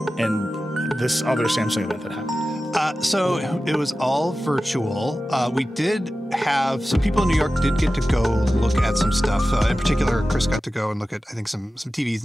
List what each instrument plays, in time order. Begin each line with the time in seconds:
Already playing: felt piano D#3 G3 A#3 C4, synth texture G3 G4, ambient pad A#3 D#4 C5
0.07 cross-stick
0.23 synth bell F6
0.76 synth bell G6
0.91 synth bell G6, cross-stick
1.37 synth bell F6
1.45 synth bell C6
1.91 cross-stick
2.29 synth bell A#5
2.75 cross-stick
3.24 felt piano C#3 F3
3.28 felt piano G#3 C4, ambient pad A#3 A#4
3.74 cross-stick
4.58 cross-stick
5.58 cross-stick
6.42 cross-stick
6.91 detuned saw bass F1, felt piano C3 F3, kick
6.96 ambient pad G#3 F4 C5, felt piano G#3 C4
7.18 synth bell C6, low bongo
7.33 kick, shaker
7.41 cross-stick
7.56 synth bell F6, shaker
7.79 kick, shaker
7.87 low bongo
8.02 shaker
8.09 detuned saw bass C2, kick
8.25 cross-stick, shaker
8.47 low bongo, shaker
8.54 felt piano C3 F3 G#3
8.58 felt piano C4
8.70 shaker
8.75 detuned saw bass F1, felt piano C3 F3, synth bell D#6, kick
8.80 felt piano G#3 C4
9.01 synth bell F6, low bongo
9.16 shaker
9.24 cross-stick
9.39 synth bell D#6, shaker
9.62 kick, shaker
9.70 low bongo
9.85 low bongo, shaker
9.92 detuned saw bass F1
10.04 felt piano C3 F3, cross-stick, shaker
10.09 felt piano G#3 D#4
10.31 low bongo, shaker
10.54 shaker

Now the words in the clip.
and this other Samsung event that happened? Uh, so it was all virtual. Uh, we did have some people in New York did get to go look at some stuff. Uh, in particular, Chris got to go and look at I think some some TVs,